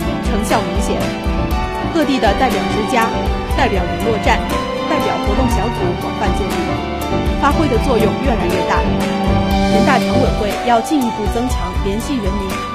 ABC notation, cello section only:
X:1
M:4/4
L:1/8
Q:1/4=69
K:Bb
V:1 name="Cello section" clef=bass
G,3 A, G,4 | F,2 C2 B, G,2 F, | G,3 A, G,4 |]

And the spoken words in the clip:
成效明显。各地的代表之家、代表联络站、代表活动小组广泛建立，发挥的作用越来越大。人大常委会要进一步增强联系人民、